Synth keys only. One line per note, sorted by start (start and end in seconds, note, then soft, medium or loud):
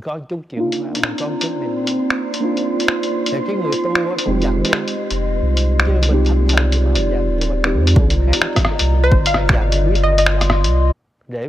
0.56 0.90 A#3 medium
0.56 0.92 D4 medium
0.56 0.92 D#4 medium
0.56 0.93 F4 medium
0.92 2.38 A#3 medium
0.92 2.40 D4 medium
0.97 2.41 D#4 medium
0.97 2.43 F4 medium
2.40 2.75 A#3 medium
2.40 2.76 D4 medium
2.40 2.77 D#4 medium
2.40 2.77 F4 medium
2.76 4.23 A#3 medium
2.76 4.24 D4 medium
2.81 4.26 D#4 medium
2.81 4.27 F4 medium
4.26 4.60 G#3 medium
4.26 4.61 C4 medium
4.26 4.62 D#4 medium
4.30 4.63 G4 medium
4.61 6.08 G#3 medium
4.61 6.09 C4 medium
4.67 6.11 D#4 medium
4.67 6.12 G4 medium
6.10 6.44 G#3 medium
6.10 6.46 C4 medium
6.10 6.46 D#4 medium
6.10 6.47 G4 loud
6.45 7.60 G#3 medium
6.45 7.61 C4 medium
6.50 7.62 D#4 medium
6.50 7.64 G4 medium
7.63 7.93 G#3 medium
7.63 7.94 C4 medium
7.63 7.95 D#4 medium
7.67 7.95 G4 medium